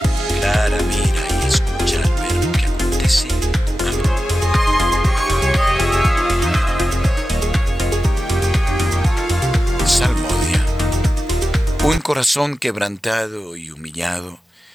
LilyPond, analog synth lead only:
\new Staff \with { instrumentName = "Analog synth lead" } { \time 4/4 \key f \minor \tempo 4 = 120 aes'2 g'2 | f'4. r2 r8 | aes'2 g'2 | f'4. r2 r8 |
g'2 f'2 | ees'4. r2 r8 | }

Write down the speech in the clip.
Clara mira y escucha al verbo que acontece. Amén. Salmodia. Un corazón quebrantado y humillado,